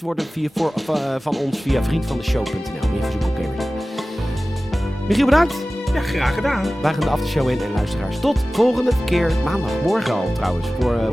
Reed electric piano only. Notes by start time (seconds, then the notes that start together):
1.69 A3 E4 G4 C5
2.83 A3 E4 G4 C5
3.02 A3 E4 G4 C5
3.58 A3 E4 G4 C5
4.72 G3 D4 F4 B4
5.31 G3 D4 F4 B4
5.87 G3 D4 F4 B4
6.63 G3 D4 F4 B4
7.01 G#3 D4 F4 B4
7.76 A3 E4 G4 C5
8.91 A3 E4 G4 C5
9.12 A3 E4 G4 C5
9.67 A3 E4 G4 C5
10.81 G3 D4 F4 B4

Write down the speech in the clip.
worden via, voor, van ons via vriendvandeshow.nl. Meer verzoek op Gamerzet. Michiel, bedankt. Ja, graag gedaan. Wij gaan de aftershow in. En luisteraars, tot volgende keer. Maandag, morgen al trouwens. Voor, eh, Oh,